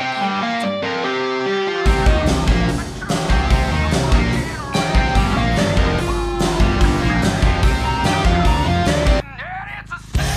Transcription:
Already playing: G5
0.00 C3 C4
0.21 G2 G3
0.41 A#2 A#3 F5
0.62 G2 D5
0.82 F2 F3 A#4
1.04 C3 C4 G4
1.46 G3 G4
1.67 F3 F4
1.86 C2 C3 C4, kick, open hi-hat
2.06 D#2 D#3 D#4, kick
2.26 C2 C3, snare, open hi-hat
2.47 A#1 A#2 A#3, kick
2.69 open hi-hat
3.09 snare, open hi-hat
3.29 C2 C3 C4, kick
3.50 C2 C3 C4, kick, open hi-hat
3.71 D#2 D#3 D#4
3.91 C2 C3, snare, open hi-hat
4.12 A#1 A#2 A#3, kick
4.33 open hi-hat
4.74 G5, snare, open hi-hat
4.95 C2 C3 C4, kick
5.15 G1 G2 G3, kick, open hi-hat
5.36 A#1 A#2 A#3 F5
5.55 G1 G2 D5, snare, open hi-hat
5.77 F1 F2 F3 A#4, kick
5.99 F4, open hi-hat
6.39 snare, open hi-hat
6.60 G1 G2 G3, kick
6.81 G1 G2 G3, kick, open hi-hat
7.00 A#1 A#2 A#3
7.20 G1 G2, snare, open hi-hat
7.42 F1 F2 F3, kick
7.62 C2 C3 C4, kick, open hi-hat
7.85 A#5
8.03 G2 G3 G4 G5, snare, open hi-hat
8.24 F2 F3 F4 F5, kick
8.44 D2 D3 D4 A#5, kick, open hi-hat
8.65 F2 F3 F4 F5
8.85 D2 D3 D5, snare, open hi-hat
9.06 C2 C3 C4 D5, kick

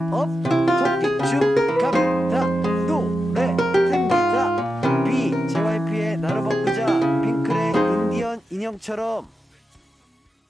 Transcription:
Already playing: E3 C#4 C#5
0.45 C3
0.51 E4
0.68 F4
0.85 G4
1.04 G#4
1.19 C#3 G4
1.41 G#4
1.56 A#4
1.68 E3
1.77 B4
1.93 F2 G#3 D#4 C5
2.41 C5
2.64 G#3
3.36 F2
3.58 A#4
3.74 G4
3.93 F#4
4.10 G#2 F4
4.58 A#2
4.83 C3 E3 C#4 A#4
5.32 A#4
5.55 E3
6.29 C3
6.50 G#4
6.67 G4
6.88 E4
7.02 C#3
7.50 E3
7.74 F2 G#3 D#4 G#4 C5

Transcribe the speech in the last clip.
up 토끼 춤 갑니다. 노래 틉니다. 비 JYP의 나로 바꾸자 핑클의 인디언 인형처럼.